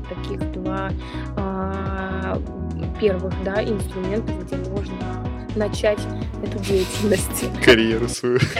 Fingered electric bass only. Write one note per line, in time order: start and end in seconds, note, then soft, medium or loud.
0.17 0.57 B1 medium
0.65 1.06 B1 medium
1.14 1.54 B1 medium
1.62 2.03 E2 medium
2.10 2.51 E2 medium
2.59 3.00 E2 medium
3.07 3.48 E2 medium
3.55 3.96 B1 medium
4.04 4.45 B1 medium
4.52 4.93 B1 medium
5.01 5.41 G#1 medium
5.49 5.90 G#1 medium
5.97 6.38 G#1 medium
6.46 6.87 G#1 loud
6.94 7.35 G#1 loud
7.43 7.83 B1 medium
7.91 8.14 B1 medium